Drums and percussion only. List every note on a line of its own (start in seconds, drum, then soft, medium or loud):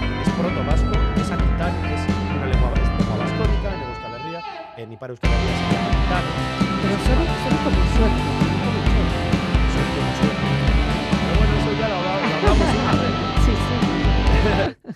0.26 snare loud
0.26 open hi-hat soft
0.71 kick medium
0.71 open hi-hat soft
0.94 kick medium
1.16 snare medium
1.16 open hi-hat soft
1.40 kick medium
1.63 open hi-hat soft
2.08 snare medium
2.08 open hi-hat soft
2.53 kick medium
2.53 open hi-hat soft
2.76 kick medium
2.99 snare medium
2.99 open hi-hat soft
3.44 kick medium
3.44 crash medium
5.25 kick medium
5.25 crash medium
5.48 open hi-hat medium
5.71 snare loud
5.71 open hi-hat medium
5.93 kick medium
5.93 open hi-hat medium
6.15 open hi-hat medium
6.38 open hi-hat medium
6.60 snare loud
6.60 open hi-hat medium
6.83 open hi-hat medium
7.06 kick medium
7.06 open hi-hat medium
7.29 open hi-hat medium
7.51 snare loud
7.51 open hi-hat medium
7.73 kick medium
7.73 open hi-hat medium
7.96 kick medium
7.96 open hi-hat medium
8.18 open hi-hat medium
8.41 snare loud
8.41 open hi-hat medium
8.64 open hi-hat soft
8.86 kick medium
8.86 open hi-hat medium
9.10 open hi-hat medium
9.32 snare loud
9.32 open hi-hat medium
9.55 kick loud
9.55 open hi-hat medium
9.77 open hi-hat medium
9.90 snare soft
10.00 open hi-hat medium
10.22 snare loud
10.22 open hi-hat medium
10.46 open hi-hat medium
10.67 kick medium
10.67 open hi-hat medium
10.90 open hi-hat medium
11.12 snare loud
11.12 open hi-hat medium
11.34 kick medium
11.34 open hi-hat medium
12.47 kick loud
12.47 crash loud
12.47 crash medium
12.71 snare soft
12.92 snare loud
12.92 crash medium
13.37 kick medium
13.37 crash medium
13.82 snare loud
13.82 crash medium
14.05 kick medium
14.27 kick medium
14.27 crash medium
14.39 snare soft